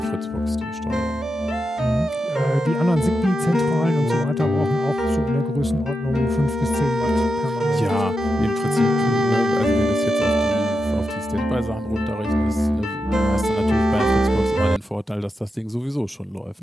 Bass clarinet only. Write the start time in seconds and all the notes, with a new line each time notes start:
0.32 D2
0.76 D2
1.34 D2
1.79 D2
2.36 D3
2.95 D2
3.38 D3
3.97 A#2
4.40 G2
4.98 D2
5.57 D2
6.01 D2
6.58 D2
7.02 D2
7.60 D3
8.18 D2
8.62 D3
9.20 A#2
9.63 D2
10.21 D2
10.79 D2
11.23 D2
11.82 D2
12.25 D2
12.54 D2
12.98 C2
13.56 D2
13.99 C2
14.56 F2